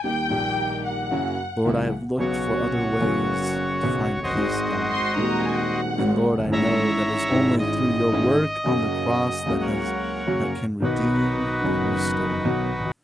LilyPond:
<<
  \new Staff \with { instrumentName = "Violin section" } { \time 4/4 \key fis \mixolydian \tempo 4 = 111 g''4. fis''2 r8 | \key b \major r1 | r4 bis''8 ais''8 gis''16 fis''4. r16 | r1 |
r1 | r1 | }
  \new Staff \with { instrumentName = "Bandoneon" } { \time 4/4 \key fis \mixolydian << { r1 | \key b \major cis''2.~ cis''8. dis''16~ | dis''2~ dis''8. r4 r16 | ais''2 dis''2~ |
dis''4.~ dis''16 fis''4.~ fis''16 r8 | b'1 | } \\ { r1 | fis'2.~ fis'8. <fis' c''>16~ | <fis' c''>2~ <fis' c''>8. r4 r16 | <cis'' e''>2 r2 |
r4. r16 <ais' cis''>2 r16 | <dis' fis'>1 | } >> }
  \new Staff \with { instrumentName = "String section" } { \time 4/4 \key fis \mixolydian <ais dis' g'>8 <ais dis' g'>4. <ais e' fis'>8 r8 <ais e' fis'>8 r8 | \key b \major <b cis' fis'>4. <b cis' fis'>4. <b cis' fis'>8 r8 | <gis bis fis'>4. <gis bis fis'>4. <gis bis fis'>8 r8 | <gis cis' e'>4. <gis cis' e'>4. <gis cis' dis' e'>8 r8 |
<ais cis' fis'>4. <ais cis' fis'>4. <ais cis' fis'>8 r8 | <b dis' fis'>4. <b dis' fis'>4. <b dis' fis'>8 r8 | }
  \new Staff \with { instrumentName = "Grand piano" } { \clef bass \time 4/4 \key fis \mixolydian <dis, dis g ais g'>8 <ais,, ais, dis g ais g'>4. <fis, cis fis ais e'>8 r8 <cis, cis fis ais e'>8 r8 | \key b \major <b,, b, cis fis b fis'>4. <fis,, fis, cis fis b fis'>4. <b,, b, cis fis b fis'>8 r32 eis,,32 fis,,32 g,,32 | <gis,, gis, dis gis bis fis'>4. <dis,, dis, dis gis bis fis'>4. <gis,, gis, dis gis bis fis'>8 r32 eis,,32 fis,,32 g,,32 | <gis,, gis, e gis cis' e'>4. <gis,, gis, gis cis' dis' e'>4. <gis,, gis, dis gis cis' e'>8 r8 |
<fis, cis fis ais fis'>4. <cis, cis fis ais fis'>4. <fis, cis fis ais fis'>8 r8 | <b,, b, dis fis b fis'>4. <fis,, fis, dis fis b fis'>4. <b,, b, dis fis b fis'>8 r32 ais,,32 b,,32 r32 | }
>>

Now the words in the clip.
Lord, I have looked for other ways to find peace, God. And Lord, I know that is only through your work on the cross that has that can redeem and restore.